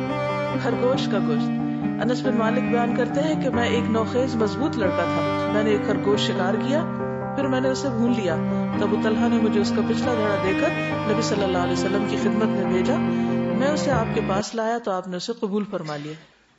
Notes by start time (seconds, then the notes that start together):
Already playing: C3 G3 C4
0.08 C3 D4
0.29 G3
0.50 C3 C4
0.72 G3
0.94 D3 A#3
1.16 D3
1.37 D3
1.60 D3
1.82 D3 G#3
2.03 D3
2.24 G#3
2.46 D3
2.67 D3
2.89 D3
3.11 D3 F3
3.31 D3
3.53 G2 G3
3.75 D#3
3.96 G3
4.19 D#3
4.40 G3
4.61 D#3
4.83 G2 D4
5.04 D3
5.26 G3
5.48 D3
5.70 C4 B4
5.91 D3
6.13 C3 A#3
6.35 G3
6.56 C3
6.78 G3
7.00 C3
7.21 G3
7.42 C3
7.64 G3
7.86 C3
8.07 G3
8.30 C3 G3
8.51 G3
8.72 G#2 D#3 A#3 C4 G#4
8.94 D#3
9.17 G#2
9.39 D#3
9.60 G#2
9.82 D#3
10.03 G#2 D4
10.25 D#3
10.46 G#2 D#4
10.68 D#3
10.90 G#2 D4
11.12 D#3
11.34 F2 F3 C4 G4
11.55 C3
11.77 F3
11.99 C3
12.21 F3 A#3
12.43 C3
12.64 F2 A#3
12.85 C3
13.07 F3
13.28 C3
13.50 F3 G3
13.72 C3
13.93 D2 F3 G#3 D4 G#4
14.14 D3
14.35 F3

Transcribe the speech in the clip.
خرگوش کا گوشت۔ انس بن مالک بیان کرتے ہیں کہ میں ایک نوخیز مضبوط لڑکا تھا۔ میں نے ایک خرگوش شکار کیا پھر میں نے اسے بھون لیا۔ تو ابو طلحہ نے مجھے اس کا پچھلا دھڑا دے کر نبی صلی اللہ علیہ وسلم کی خدمت میں بھیجا۔ میں اسے آپ کے پاس لایا تو آپ نے اسے قبول فرما لیا۔